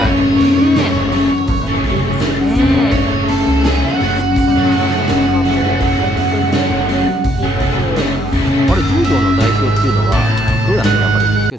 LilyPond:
<<
  \new Staff \with { instrumentName = "Lead electric guitar" } { \time 4/4 \key fis \minor \tempo 4 = 83 cis''2. r4 | cis''8 a'8 gis'16 fis'8. fis'2~ | fis'2. r4 | r8 e''4. a''16 a''8. fis''4 | }
  \new Staff \with { instrumentName = "Overdriven electric guitar" } { \clef bass \time 4/4 \key fis \minor <fis, cis fis a cis'>4 <fis, cis fis a cis'>8 <cis fis a cis'>8. <fis a cis'>16 <cis fis a cis'>8 <fis, cis fis a cis'>8 <cis fis a cis'>16 <fis a cis'>16 | <fis, cis fis a cis'>4 <fis, cis fis a cis'>8 <cis fis a cis'>8. <fis a cis'>16 <cis fis a cis'>8 <fis, cis fis a cis'>8 <cis fis a cis'>16 <fis a cis'>16 | <fis, cis fis a cis'>4 <fis, cis fis a cis'>8 <cis fis a cis'>8. <fis a cis'>16 <cis fis a cis'>8 <fis, cis fis a cis'>8 <cis fis a cis'>16 <fis a cis'>16 | fis,4 gis,4 a,4 gis,4 | }
  \new Staff \with { instrumentName = "Picked electric bass" } { \clef bass \time 4/4 \key fis \minor fis,,8 fis,8. fis,,8 r16 fis,,8. fis,,8. e,,16 r16 | fis,,8. cis,8 r16 fis,,8 r16 fis,8. fis,,8. fis,,16~ | fis,,8 fis,8. fis,,8 r16 fis,,8. fis,,8. e,,16 r16 | fis,,4 gis,,4 a,,4 gis,,4 | }
  \new DrumStaff \with { instrumentName = "Drums" } \drummode { \time 4/4 <hho bd>8 hho8 <hho sn>8 hho8 <hho bd>8 <hho bd>8 <hho sn>8 <hho bd>8 | <hho bd>8 hho8 <hho sn>8 hho8 <hho bd>8 hho16 sn16 <hho sn>8 hho8 | <hho bd>8 hho8 <hho sn>8 hho8 <hho bd>8 <hho bd>8 <hho sn>8 <hho bd>8 | <cymc bd>8 cymr8 <cymr sn>8 cymr8 <bd cymr>8 <bd cymr>8 <cymr sn>8 cymr8 | }
>>